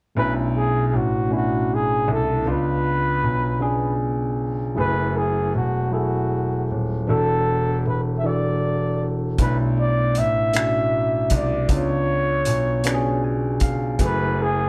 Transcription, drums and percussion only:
9.38 kick medium
9.38 closed hi-hat medium
10.15 closed hi-hat medium
10.53 finger snap medium
10.53 closed hi-hat medium
11.30 kick medium
11.30 closed hi-hat medium
11.69 kick medium
11.69 closed hi-hat medium
12.45 closed hi-hat medium
12.84 finger snap medium
12.84 closed hi-hat medium
13.60 kick medium
13.60 closed hi-hat medium
13.99 kick medium
13.99 closed hi-hat medium

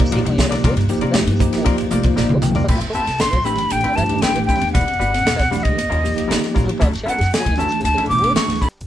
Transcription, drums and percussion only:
0.00 kick medium
0.00 ride medium
0.12 ride medium
0.26 ride medium
0.38 kick medium
0.38 snare loud
0.38 hi-hat pedal medium
0.38 muted conga soft
0.38 high conga medium
0.52 snare soft
0.52 ride medium
0.64 kick loud
0.64 ride medium
0.64 muted conga soft
0.77 ride medium
0.89 hi-hat pedal medium
1.01 ride medium
1.14 snare loud
1.14 ride medium
1.14 high conga medium
1.14 low conga medium
1.27 ride medium
1.40 kick medium
1.40 hi-hat pedal medium
1.53 snare soft
1.53 ride medium
1.66 kick medium
1.66 ride medium
1.66 muted conga soft
1.78 ride medium
1.91 hi-hat pedal medium
1.91 muted conga soft
1.91 high conga medium
2.03 kick medium
2.03 ride medium
2.17 snare medium
2.17 high conga medium
2.29 high tom medium
2.42 hi-hat pedal medium
2.42 mid tom medium
2.42 muted conga soft
2.55 floor tom medium
2.68 kick medium
2.68 crash medium
2.81 ride medium
2.94 hi-hat pedal medium
3.07 snare soft
3.07 ride medium
3.20 snare medium
3.20 hi-hat pedal medium
3.20 ride medium
3.33 kick medium
3.33 ride medium
3.45 hi-hat pedal medium
3.58 ride medium
3.70 hi-hat pedal medium
3.70 ride medium
3.84 ride medium
3.97 hi-hat pedal medium
4.09 ride medium
4.22 snare medium
4.22 hi-hat pedal medium
4.22 ride medium
4.35 ride medium
4.49 kick medium
4.49 hi-hat pedal medium
4.61 ride medium
4.75 kick loud
4.75 hi-hat pedal medium
4.75 ride medium
4.88 ride medium
5.01 hi-hat pedal medium
5.14 snare soft
5.14 ride medium
5.26 snare loud
5.26 hi-hat pedal medium
5.26 ride medium
5.39 kick medium
5.39 snare soft
5.39 ride medium
5.52 hi-hat pedal medium
5.65 kick medium
5.65 ride medium
5.78 hi-hat pedal medium
5.78 ride medium
5.92 ride medium
6.05 hi-hat pedal medium
6.18 ride medium
6.31 snare loud
6.31 hi-hat pedal medium
6.31 ride medium
6.44 snare soft
6.44 ride medium
6.56 kick medium
6.56 hi-hat pedal medium
6.69 ride medium
6.82 kick medium
6.82 hi-hat pedal medium
6.82 ride medium
6.95 ride soft
7.08 hi-hat pedal medium
7.21 snare soft
7.21 ride medium
7.34 snare loud
7.34 hi-hat pedal medium
7.34 ride medium
7.46 kick medium
7.46 ride medium
7.59 hi-hat pedal medium
7.72 ride medium
7.85 hi-hat pedal medium
7.85 ride medium
7.98 ride medium
8.11 hi-hat pedal medium
8.24 ride medium
8.36 snare loud
8.36 hi-hat pedal medium
8.36 ride medium
8.50 snare soft
8.50 ride medium
8.62 kick medium
8.62 hi-hat pedal medium

